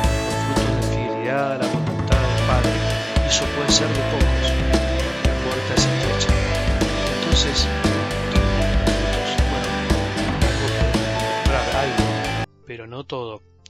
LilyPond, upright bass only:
\new Staff \with { instrumentName = "Upright bass" } { \clef bass \time 4/4 \key a \mixolydian \tempo 4 = 116 a,,8 a,,8 a,,4 r2 | \key a \dorian a,,2 r8 e,8 a,8 a,,8 | c,2 r8 g,8 c8 g,,8 | g,,2 r8 d,8 g,8 g,,8 |
g,,2 r8 d,8 g,8 g,,8 | a,,2 r8 e,8 a,8 a,,8 | }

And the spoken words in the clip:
por frutos de fidelidad a la voluntad del Padre, y eso puede ser de pocos, porque la puerta es estrecha. Entonces, ¿quién mide los frutos? Bueno, algo podemos vislumbrar, algo, pero no todo.